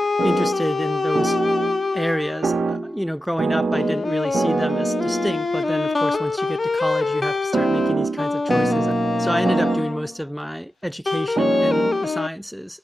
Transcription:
Already playing: G#4
0.19 F#3 B3 C#4 D#4 A#4
0.53 G4
1.15 F3 A#3 C#4 D#4 G4
2.43 F3 A#3 C#4 D#4 G4
3.38 F#3 A#3 B3 D#4 G#4
3.73 G#3
4.04 D#4
4.25 C#4
4.34 F#3 A#3 B3 D#4 G#4
4.47 B3
4.69 D#4
5.00 F4
5.63 D#4
5.95 D4
6.15 A4
6.38 G4
6.59 A#4
6.80 C5
7.02 A4
7.22 G4
7.53 G3 A#3 C4 D4 E4
8.18 D4
8.49 B2 F#3 A#3 B3 C#4 D#4
8.72 A#3
9.44 F#3 A#3 B3 C#4 D#4
11.06 G4
11.28 A#4
11.36 F3 G3 A#3 C#4 D#4 C#5
11.72 A#4
11.92 G4
12.04 D#4

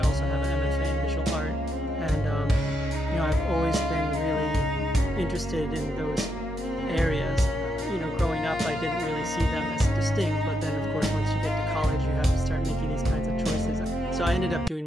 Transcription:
Already playing: G#2 F#3 C4
0.03 C#2 C#3 C#4 F4 G#4 F5, kick, closed hi-hat
0.23 F3
0.43 C#4, closed hi-hat
0.63 G#3
0.84 F3, closed hi-hat
1.04 G#3
1.26 C#3 A#3 C#4, snare, closed hi-hat
1.46 F3
1.68 closed hi-hat
1.72 C4
1.87 G#3
2.08 G#1 F3 C#4, kick, closed hi-hat
2.28 G#3
2.49 C#2 C#3 D#4 G#4 D#5, kick, crash
2.71 C#4
2.91 D#4, closed hi-hat
3.11 G#3
3.32 C#4 F4, kick, closed hi-hat
3.54 G#3
3.73 C#3, snare, closed hi-hat
3.93 C#4
4.13 D#4, closed hi-hat
4.33 G#3
4.54 C#2 C#4, kick, closed hi-hat
4.75 G#3
4.95 F#1 F#2 A#3 C#4 F#4 A#4, kick, closed hi-hat
5.16 A#3
5.35 A#3, closed hi-hat
5.56 C#3
5.76 A#3 C4, closed hi-hat
5.96 F#3
6.17 A#3, snare, closed hi-hat
6.37 A#3
6.57 C4, closed hi-hat
6.78 C#3
6.97 F1 A#3 C#4, kick, closed hi-hat
7.18 F#3
7.37 A#1 A#2 F4, kick, closed hi-hat
7.58 A#3
7.78 C#4 D#4, closed hi-hat
7.99 F3
8.19 A#3 F4, kick, closed hi-hat
8.39 F3
8.59 A#2, snare, closed hi-hat
8.80 A#3
9.00 C#4 D#4, closed hi-hat
9.20 F3
9.40 D#2 A#3, kick, closed hi-hat
9.60 F3
9.80 G#1 G#2 C#4 D#4 G#4 D#5, kick, closed hi-hat
10.01 C#4
10.21 D#4, closed hi-hat
10.41 C#3
10.61 C#4, closed hi-hat
10.82 G#3
11.01 G#1 G#2 C4, snare, closed hi-hat
11.06 D#4
11.22 C4
11.42 D#4, closed hi-hat
11.47 F4
11.62 D#3
11.83 C2 C4, kick, closed hi-hat
12.03 G#3
12.22 F1 F2 F4 A4 F5, kick, closed hi-hat
12.65 A#3 C4, closed hi-hat
12.84 C3
13.04 A3, kick, closed hi-hat
13.25 F3
13.45 F2, snare, closed hi-hat
13.65 A3
13.85 C4, closed hi-hat
14.06 C3
14.27 C#2 A#3, kick, closed hi-hat
14.47 F3

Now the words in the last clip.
also have an MFA in visual art. And um, you know, I've always been really interested in those areas. Uh, you know, growing up, I didn't really see them as distinct, but then, of course, once you get to college, you have to start making these kinds of choices. So I ended up doing